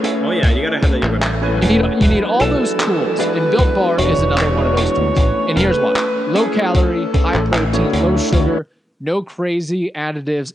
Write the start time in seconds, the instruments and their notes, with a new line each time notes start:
Already playing: tine electric piano A3 C#4 E4 B4 G#5, string machine A3 C#5
0.03 tine electric piano A3 C#4 E4 E5 G#5, clean electric guitar C#4 G#4 A4 B4, closed hi-hat
0.43 muted clean electric guitar stroke, kick, closed hi-hat
0.82 clean electric guitar C#4 G#4 A4 B4, kick, closed hi-hat
1.03 fingered electric bass A1, clap
1.22 clean electric guitar E5, clap, closed hi-hat
1.41 tine electric piano A3 C#4 E4 B4 G#5, clean electric guitar C#4 G#4 A4 B4
1.62 fingered electric bass E1, clean electric guitar F#5, closed hi-hat
1.81 muted clean electric guitar stroke
1.99 fingered electric bass E1, string machine E3 B3 D4 F#4 G#5, tine electric piano F#3 D4 E4 F#4 B4, kick, closed hi-hat
2.40 fingered electric bass B1, clean electric guitar E4 F#4 G#4 D5, alto saxophone A4, closed hi-hat
2.80 clap, closed hi-hat
3.18 tine electric piano G#3 D4 E4 F#4 D5, clean electric guitar E4 F#4 G#4 D5, alto saxophone B4, closed hi-hat
3.58 muted clean electric guitar stroke, kick, closed hi-hat
3.98 fingered electric bass E1, clean electric guitar E4 F#4 G#4 D5, alto saxophone C#5, closed hi-hat
4.18 fingered electric bass E1
4.38 clap, closed hi-hat
4.57 tine electric piano G#3 D4 E4 F#4 B4, clean electric guitar E4 F#4 G#4 D5
4.77 alto saxophone C#5, closed hi-hat
4.97 fingered electric bass D2, muted clean electric guitar stroke
5.15 fingered electric bass A1, tine electric piano A3 C#4 E4 B4 G#5, string machine A3 C#4, kick, closed hi-hat
5.56 fingered electric bass E1, clean electric guitar C#4 G#4 A4 B4, alto saxophone B4, closed hi-hat
5.96 clap, closed hi-hat
6.35 tine electric piano A3 C#4 E4 E5 G#5, clean electric guitar C#4 G#4 A4 B4, alto saxophone G#4, closed hi-hat
6.75 alto saxophone A4, muted clean electric guitar stroke, kick, closed hi-hat
7.14 clean electric guitar C#4 G#4 A4 B4, kick, closed hi-hat
7.34 fingered electric bass A1, clap
7.54 clap, closed hi-hat
7.73 tine electric piano A3 D4 E4 F#4 C#5, clean electric guitar C#4 G#4 A4 B4
7.93 fingered electric bass D2, string machine D3 E4 F#4 C#5, clean electric guitar D4 E4 F#4 C#5, closed hi-hat
8.31 fingered electric bass D2, tine electric piano A3 D4 E4 F#4 C#5, kick, closed hi-hat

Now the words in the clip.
Oh yeah, you got to have that yoga mat. Yeah. You need you need all those tools, and Built Bar is another one of those tools. And here's why: low calorie, high protein, low sugar, no crazy additives.